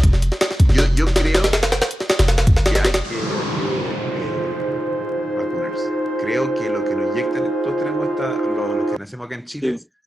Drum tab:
HH |x-x-x-x-x-x-x-xx|xxxxx-xxxxx-xxxx|----------------|----------------|
SD |-o-ooo-oo--ooooo|oooo-ooooo-ooooo|----------------|----------------|
BD |o-----o---------|----------o-----|----------------|----------------|

HH |----------------|----------------|
SD |----------------|----------------|
BD |----------------|----------------|